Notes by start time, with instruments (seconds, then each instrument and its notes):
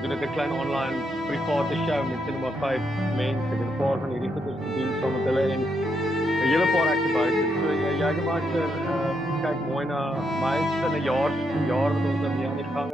Already playing: cello E4, harp E4
0.05 harp E2
0.27 harp B2
0.49 harp E3
0.71 harp G#3
0.92 harp D4
1.12 harp G#3
1.32 harp A1
1.53 harp E2
1.73 harp E3
1.94 harp A3
2.14 harp C4
2.35 harp A3
2.54 harp D2, cello D4
2.76 harp A2
2.97 harp F#3
3.17 harp A3
3.36 cello C4, harp C4
3.59 harp A3
3.79 harp G1
4.00 harp D2
4.21 harp G3
4.41 harp A#3
4.60 harp D4, cello A4
4.83 harp G4
5.02 harp G1, cello G4
5.23 harp G2
5.43 harp G3
5.64 harp A#3
5.83 harp E4, cello A4
6.04 harp G4
6.24 harp E4, cello A#4
6.46 harp A#3
6.68 harp G4
6.89 harp E4
7.09 harp A#3, cello A4
7.33 harp G3
7.50 cello G4
7.54 harp G1
7.76 harp G2
7.98 harp E3
8.20 harp A3
8.39 harp C#4, cello E4
8.64 harp E4
8.83 harp F1, cello F4
9.06 harp F2
9.29 harp D3
9.50 harp A3
9.71 harp D4
9.93 harp A3
10.14 harp G1, cello E4
10.38 harp G2
10.60 harp G3
10.84 harp A#3
11.04 cello D4, harp E4
11.29 harp A#3
11.49 harp G#1, cello C#4
11.75 harp G#2
11.99 harp F3
12.23 harp B3
12.46 cello B3, harp D4
12.71 harp B3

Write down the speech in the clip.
doen ek 'n klein online private show met sien maar 5 mense. Ek het 'n paar van hierdie goeders gedoen saam met hulle en 'n hele paar activations. So ja, Jägermeister ehm um, kyk mooi na my soos in 'n jaar soos vanjaar wat ons nou weer aan die gang